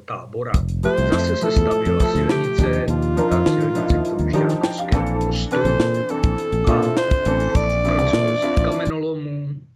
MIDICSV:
0, 0, Header, 1, 6, 480
1, 0, Start_track
1, 0, Key_signature, -1, "major"
1, 0, Tempo, 583658
1, 447, Time_signature, 4, 2, 24, 8
1, 7321, End_track
2, 0, Start_track
2, 0, Title_t, "Alto saxophone"
2, 0, Program_c, 0, 65
2, 701, Note_on_c, 0, 72, 99
2, 1184, Note_on_c, 0, 69, 86
2, 1196, Note_off_c, 0, 72, 0
2, 1896, Note_off_c, 0, 69, 0
2, 1900, Note_on_c, 0, 67, 84
2, 2341, Note_off_c, 0, 67, 0
2, 2386, Note_on_c, 0, 65, 81
2, 3785, Note_off_c, 0, 65, 0
2, 4546, Note_on_c, 0, 72, 92
2, 5021, Note_on_c, 0, 69, 80
2, 5033, Note_off_c, 0, 72, 0
2, 5729, Note_off_c, 0, 69, 0
2, 5734, Note_on_c, 0, 72, 94
2, 6215, Note_on_c, 0, 74, 104
2, 6228, Note_off_c, 0, 72, 0
2, 7321, Note_off_c, 0, 74, 0
2, 7321, End_track
3, 0, Start_track
3, 0, Title_t, "Grand piano"
3, 0, Program_c, 1, 0
3, 613, Control_c, 1, 64, 127
3, 684, Note_on_c, 1, 53, 67
3, 688, Note_on_c, 1, 57, 61
3, 691, Note_on_c, 1, 64, 61
3, 692, Note_on_c, 1, 67, 73
3, 1079, Note_off_c, 1, 53, 0
3, 1081, Note_off_c, 1, 57, 0
3, 1083, Note_off_c, 1, 64, 0
3, 1083, Note_off_c, 1, 67, 0
3, 1162, Note_on_c, 1, 53, 60
3, 1164, Note_on_c, 1, 57, 54
3, 1168, Note_on_c, 1, 64, 56
3, 1172, Note_on_c, 1, 69, 67
3, 1558, Note_off_c, 1, 53, 0
3, 1559, Note_off_c, 1, 57, 0
3, 1561, Note_off_c, 1, 64, 0
3, 1563, Note_off_c, 1, 69, 0
3, 1645, Note_on_c, 1, 53, 73
3, 1645, Note_on_c, 1, 57, 62
3, 1649, Note_on_c, 1, 64, 62
3, 1653, Note_on_c, 1, 69, 72
3, 2040, Note_off_c, 1, 53, 0
3, 2040, Note_off_c, 1, 57, 0
3, 2041, Note_off_c, 1, 64, 0
3, 2043, Note_off_c, 1, 69, 0
3, 2121, Note_on_c, 1, 53, 64
3, 2123, Note_on_c, 1, 62, 63
3, 2125, Note_on_c, 1, 63, 62
3, 2131, Note_on_c, 1, 67, 71
3, 2140, Control_c, 1, 64, 0
3, 2305, Control_c, 1, 64, 127
3, 2517, Note_off_c, 1, 53, 0
3, 2518, Note_off_c, 1, 62, 0
3, 2520, Note_off_c, 1, 63, 0
3, 2522, Note_off_c, 1, 67, 0
3, 2602, Note_on_c, 1, 53, 68
3, 2603, Note_on_c, 1, 62, 59
3, 2609, Note_on_c, 1, 63, 62
3, 2610, Note_on_c, 1, 70, 78
3, 2998, Note_off_c, 1, 53, 0
3, 2999, Note_off_c, 1, 62, 0
3, 3002, Note_off_c, 1, 63, 0
3, 3002, Note_off_c, 1, 70, 0
3, 3082, Note_on_c, 1, 53, 70
3, 3083, Note_on_c, 1, 62, 68
3, 3088, Note_on_c, 1, 63, 71
3, 3092, Note_on_c, 1, 64, 66
3, 3144, Note_off_c, 1, 64, 0
3, 3145, Note_on_c, 1, 65, 77
3, 3478, Note_off_c, 1, 53, 0
3, 3479, Note_off_c, 1, 62, 0
3, 3481, Note_off_c, 1, 63, 0
3, 3510, Note_off_c, 1, 65, 0
3, 3563, Note_on_c, 1, 53, 82
3, 3567, Note_on_c, 1, 62, 73
3, 3568, Note_on_c, 1, 82, 61
3, 3572, Note_on_c, 1, 63, 72
3, 3576, Note_on_c, 1, 67, 98
3, 3680, Note_off_c, 1, 82, 0
3, 3687, Note_on_c, 1, 81, 64
3, 3799, Note_off_c, 1, 81, 0
3, 3810, Note_on_c, 1, 79, 65
3, 3921, Note_off_c, 1, 79, 0
3, 3932, Note_on_c, 1, 77, 62
3, 3959, Note_off_c, 1, 53, 0
3, 3961, Note_off_c, 1, 62, 0
3, 3963, Note_off_c, 1, 63, 0
3, 3965, Note_off_c, 1, 67, 0
3, 4041, Note_off_c, 1, 77, 0
3, 4048, Note_on_c, 1, 52, 83
3, 4052, Note_on_c, 1, 60, 75
3, 4053, Note_on_c, 1, 77, 66
3, 4054, Note_on_c, 1, 62, 75
3, 4059, Control_c, 1, 64, 0
3, 4059, Note_on_c, 1, 69, 93
3, 4212, Control_c, 1, 64, 127
3, 4274, Note_off_c, 1, 77, 0
3, 4441, Note_off_c, 1, 52, 0
3, 4443, Note_off_c, 1, 60, 0
3, 4444, Note_off_c, 1, 62, 0
3, 4447, Note_off_c, 1, 69, 0
3, 4532, Note_on_c, 1, 52, 71
3, 4534, Note_on_c, 1, 60, 65
3, 4538, Note_on_c, 1, 62, 67
3, 4541, Note_on_c, 1, 69, 77
3, 4923, Note_off_c, 1, 52, 0
3, 4924, Note_off_c, 1, 60, 0
3, 4926, Note_off_c, 1, 62, 0
3, 4928, Note_off_c, 1, 69, 0
3, 5008, Note_on_c, 1, 52, 63
3, 5013, Note_on_c, 1, 60, 57
3, 5014, Note_on_c, 1, 62, 55
3, 5019, Note_on_c, 1, 69, 69
3, 5401, Note_off_c, 1, 52, 0
3, 5404, Note_off_c, 1, 60, 0
3, 5404, Note_off_c, 1, 62, 0
3, 5407, Note_off_c, 1, 69, 0
3, 5488, Note_on_c, 1, 64, 70
3, 5494, Note_on_c, 1, 60, 65
3, 5496, Note_on_c, 1, 62, 66
3, 5497, Note_on_c, 1, 65, 80
3, 5881, Note_off_c, 1, 64, 0
3, 5884, Note_off_c, 1, 60, 0
3, 5886, Note_off_c, 1, 62, 0
3, 5886, Note_off_c, 1, 65, 0
3, 5967, Note_on_c, 1, 52, 70
3, 5974, Note_on_c, 1, 60, 64
3, 5977, Note_on_c, 1, 62, 62
3, 5979, Note_on_c, 1, 69, 75
3, 6361, Note_off_c, 1, 52, 0
3, 6364, Note_off_c, 1, 60, 0
3, 6366, Note_off_c, 1, 62, 0
3, 6367, Note_off_c, 1, 69, 0
3, 6447, Note_on_c, 1, 52, 66
3, 6452, Note_on_c, 1, 60, 61
3, 6454, Note_on_c, 1, 62, 61
3, 6457, Note_on_c, 1, 64, 74
3, 6841, Note_off_c, 1, 52, 0
3, 6843, Note_off_c, 1, 60, 0
3, 6844, Note_off_c, 1, 62, 0
3, 6846, Note_off_c, 1, 64, 0
3, 6923, Note_on_c, 1, 64, 72
3, 6927, Note_on_c, 1, 60, 65
3, 6930, Note_on_c, 1, 62, 69
3, 6933, Note_on_c, 1, 65, 77
3, 7319, Note_off_c, 1, 64, 0
3, 7321, Note_off_c, 1, 60, 0
3, 7321, Note_off_c, 1, 62, 0
3, 7321, Note_off_c, 1, 65, 0
3, 7321, End_track
4, 0, Start_track
4, 0, Title_t, "Fretless electric bass"
4, 0, Program_c, 2, 35
4, 444, Note_on_c, 2, 29, 90
4, 699, Note_off_c, 2, 29, 0
4, 807, Note_on_c, 2, 36, 76
4, 892, Note_off_c, 2, 36, 0
4, 927, Note_on_c, 2, 41, 82
4, 1097, Note_off_c, 2, 41, 0
4, 1288, Note_on_c, 2, 40, 75
4, 1373, Note_off_c, 2, 40, 0
4, 1530, Note_on_c, 2, 41, 78
4, 1614, Note_off_c, 2, 41, 0
4, 1767, Note_on_c, 2, 38, 79
4, 1852, Note_off_c, 2, 38, 0
4, 2127, Note_on_c, 2, 39, 93
4, 2297, Note_off_c, 2, 39, 0
4, 2366, Note_on_c, 2, 39, 89
4, 2620, Note_off_c, 2, 39, 0
4, 2726, Note_on_c, 2, 41, 71
4, 2811, Note_off_c, 2, 41, 0
4, 2850, Note_on_c, 2, 51, 85
4, 3019, Note_off_c, 2, 51, 0
4, 3207, Note_on_c, 2, 39, 81
4, 3292, Note_off_c, 2, 39, 0
4, 3448, Note_on_c, 2, 39, 74
4, 3533, Note_off_c, 2, 39, 0
4, 3563, Note_on_c, 2, 51, 94
4, 3735, Note_off_c, 2, 51, 0
4, 4048, Note_on_c, 2, 34, 83
4, 4471, Note_off_c, 2, 34, 0
4, 4644, Note_on_c, 2, 34, 81
4, 4730, Note_off_c, 2, 34, 0
4, 4764, Note_on_c, 2, 46, 92
4, 4935, Note_off_c, 2, 46, 0
4, 5130, Note_on_c, 2, 34, 80
4, 5214, Note_off_c, 2, 34, 0
4, 5366, Note_on_c, 2, 34, 82
4, 5451, Note_off_c, 2, 34, 0
4, 5486, Note_on_c, 2, 46, 88
4, 5656, Note_off_c, 2, 46, 0
4, 5970, Note_on_c, 2, 33, 86
4, 6139, Note_off_c, 2, 33, 0
4, 6209, Note_on_c, 2, 34, 92
4, 6564, Note_off_c, 2, 34, 0
4, 6564, Note_on_c, 2, 36, 76
4, 6650, Note_off_c, 2, 36, 0
4, 6687, Note_on_c, 2, 46, 82
4, 6857, Note_off_c, 2, 46, 0
4, 7050, Note_on_c, 2, 34, 69
4, 7134, Note_off_c, 2, 34, 0
4, 7292, Note_on_c, 2, 34, 72
4, 7321, Note_off_c, 2, 34, 0
4, 7321, End_track
5, 0, Start_track
5, 0, Title_t, "Muted fretless electric bass strokes"
5, 1409, Note_on_c, 9, 29, 41
5, 1492, Note_off_c, 9, 29, 0
5, 7321, End_track
6, 0, Start_track
6, 0, Title_t, "Drums"
6, 445, Note_on_c, 9, 42, 80
6, 446, Note_on_c, 9, 36, 89
6, 527, Note_off_c, 9, 42, 0
6, 529, Note_off_c, 9, 36, 0
6, 563, Note_on_c, 9, 42, 44
6, 645, Note_off_c, 9, 42, 0
6, 684, Note_on_c, 9, 42, 57
6, 767, Note_off_c, 9, 42, 0
6, 801, Note_on_c, 9, 42, 54
6, 883, Note_off_c, 9, 42, 0
6, 922, Note_on_c, 9, 38, 90
6, 1004, Note_off_c, 9, 38, 0
6, 1045, Note_on_c, 9, 42, 50
6, 1127, Note_off_c, 9, 42, 0
6, 1161, Note_on_c, 9, 42, 62
6, 1244, Note_off_c, 9, 42, 0
6, 1281, Note_on_c, 9, 42, 44
6, 1287, Note_on_c, 9, 36, 86
6, 1364, Note_off_c, 9, 42, 0
6, 1369, Note_off_c, 9, 36, 0
6, 1407, Note_on_c, 9, 42, 75
6, 1489, Note_off_c, 9, 42, 0
6, 1524, Note_on_c, 9, 42, 48
6, 1606, Note_off_c, 9, 42, 0
6, 1642, Note_on_c, 9, 42, 69
6, 1647, Note_on_c, 9, 36, 76
6, 1724, Note_off_c, 9, 42, 0
6, 1729, Note_off_c, 9, 36, 0
6, 1771, Note_on_c, 9, 38, 31
6, 1772, Note_on_c, 9, 42, 41
6, 1853, Note_off_c, 9, 38, 0
6, 1854, Note_off_c, 9, 42, 0
6, 1886, Note_on_c, 9, 38, 95
6, 1969, Note_off_c, 9, 38, 0
6, 2004, Note_on_c, 9, 42, 53
6, 2087, Note_off_c, 9, 42, 0
6, 2122, Note_on_c, 9, 42, 78
6, 2128, Note_on_c, 9, 36, 91
6, 2130, Note_on_c, 9, 38, 27
6, 2204, Note_off_c, 9, 42, 0
6, 2210, Note_off_c, 9, 36, 0
6, 2212, Note_off_c, 9, 38, 0
6, 2246, Note_on_c, 9, 42, 46
6, 2328, Note_off_c, 9, 42, 0
6, 2367, Note_on_c, 9, 42, 76
6, 2449, Note_off_c, 9, 42, 0
6, 2486, Note_on_c, 9, 42, 41
6, 2569, Note_off_c, 9, 42, 0
6, 2609, Note_on_c, 9, 42, 59
6, 2691, Note_off_c, 9, 42, 0
6, 2726, Note_on_c, 9, 42, 55
6, 2808, Note_off_c, 9, 42, 0
6, 2846, Note_on_c, 9, 38, 96
6, 2928, Note_off_c, 9, 38, 0
6, 2965, Note_on_c, 9, 42, 52
6, 3047, Note_off_c, 9, 42, 0
6, 3085, Note_on_c, 9, 42, 60
6, 3168, Note_off_c, 9, 42, 0
6, 3202, Note_on_c, 9, 42, 46
6, 3209, Note_on_c, 9, 36, 93
6, 3285, Note_off_c, 9, 42, 0
6, 3291, Note_off_c, 9, 36, 0
6, 3329, Note_on_c, 9, 42, 78
6, 3411, Note_off_c, 9, 42, 0
6, 3443, Note_on_c, 9, 42, 46
6, 3525, Note_off_c, 9, 42, 0
6, 3563, Note_on_c, 9, 42, 73
6, 3645, Note_off_c, 9, 42, 0
6, 3692, Note_on_c, 9, 38, 31
6, 3693, Note_on_c, 9, 42, 42
6, 3774, Note_off_c, 9, 38, 0
6, 3776, Note_off_c, 9, 42, 0
6, 3811, Note_on_c, 9, 38, 97
6, 3894, Note_off_c, 9, 38, 0
6, 3925, Note_on_c, 9, 42, 52
6, 4008, Note_off_c, 9, 42, 0
6, 4044, Note_on_c, 9, 42, 77
6, 4049, Note_on_c, 9, 36, 98
6, 4053, Note_on_c, 9, 38, 28
6, 4127, Note_off_c, 9, 42, 0
6, 4131, Note_off_c, 9, 36, 0
6, 4135, Note_off_c, 9, 38, 0
6, 4165, Note_on_c, 9, 42, 43
6, 4248, Note_off_c, 9, 42, 0
6, 4284, Note_on_c, 9, 42, 76
6, 4366, Note_off_c, 9, 42, 0
6, 4403, Note_on_c, 9, 42, 41
6, 4486, Note_off_c, 9, 42, 0
6, 4530, Note_on_c, 9, 42, 58
6, 4612, Note_off_c, 9, 42, 0
6, 4647, Note_on_c, 9, 42, 51
6, 4729, Note_off_c, 9, 42, 0
6, 4768, Note_on_c, 9, 38, 97
6, 4850, Note_off_c, 9, 38, 0
6, 4887, Note_on_c, 9, 42, 52
6, 4969, Note_off_c, 9, 42, 0
6, 5007, Note_on_c, 9, 42, 60
6, 5089, Note_off_c, 9, 42, 0
6, 5124, Note_on_c, 9, 42, 44
6, 5129, Note_on_c, 9, 36, 93
6, 5206, Note_off_c, 9, 42, 0
6, 5212, Note_off_c, 9, 36, 0
6, 5249, Note_on_c, 9, 42, 80
6, 5331, Note_off_c, 9, 42, 0
6, 5365, Note_on_c, 9, 42, 46
6, 5447, Note_off_c, 9, 42, 0
6, 5483, Note_on_c, 9, 42, 70
6, 5488, Note_on_c, 9, 36, 77
6, 5565, Note_off_c, 9, 42, 0
6, 5570, Note_off_c, 9, 36, 0
6, 5610, Note_on_c, 9, 38, 30
6, 5612, Note_on_c, 9, 42, 42
6, 5693, Note_off_c, 9, 38, 0
6, 5694, Note_off_c, 9, 42, 0
6, 5729, Note_on_c, 9, 38, 96
6, 5811, Note_off_c, 9, 38, 0
6, 5844, Note_on_c, 9, 42, 51
6, 5850, Note_on_c, 9, 36, 90
6, 5926, Note_off_c, 9, 42, 0
6, 5932, Note_off_c, 9, 36, 0
6, 5964, Note_on_c, 9, 42, 82
6, 6047, Note_off_c, 9, 42, 0
6, 6086, Note_on_c, 9, 42, 46
6, 6169, Note_off_c, 9, 42, 0
6, 6208, Note_on_c, 9, 42, 82
6, 6209, Note_on_c, 9, 36, 99
6, 6290, Note_off_c, 9, 42, 0
6, 6291, Note_off_c, 9, 36, 0
6, 6329, Note_on_c, 9, 42, 43
6, 6411, Note_off_c, 9, 42, 0
6, 6453, Note_on_c, 9, 42, 59
6, 6535, Note_off_c, 9, 42, 0
6, 6569, Note_on_c, 9, 42, 54
6, 6651, Note_off_c, 9, 42, 0
6, 6688, Note_on_c, 9, 38, 98
6, 6771, Note_off_c, 9, 38, 0
6, 6807, Note_on_c, 9, 42, 50
6, 6890, Note_off_c, 9, 42, 0
6, 6926, Note_on_c, 9, 42, 61
6, 7008, Note_off_c, 9, 42, 0
6, 7043, Note_on_c, 9, 42, 46
6, 7049, Note_on_c, 9, 36, 95
6, 7125, Note_off_c, 9, 42, 0
6, 7131, Note_off_c, 9, 36, 0
6, 7168, Note_on_c, 9, 42, 76
6, 7250, Note_off_c, 9, 42, 0
6, 7281, Note_on_c, 9, 42, 47
6, 7321, Note_off_c, 9, 42, 0
6, 7321, End_track
0, 0, End_of_file